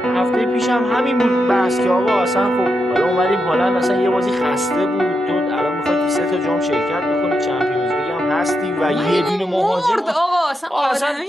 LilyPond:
\new Staff \with { instrumentName = "Grand piano" } { \time 4/4 \key b \minor \tempo 4 = 103 b8 fis'8 b8 a'8 b8 fis'8 b8 a'8 | b8 fis'8 fis'8 a'8 b8 fis'8 b8 a'8 | d'8 fis'8 d'8 a'8 d'8 fis'8 d'8 a'8 | d'8 fis'8 fis'8 a'8 d'8 fis'8 d'8 a'8 | }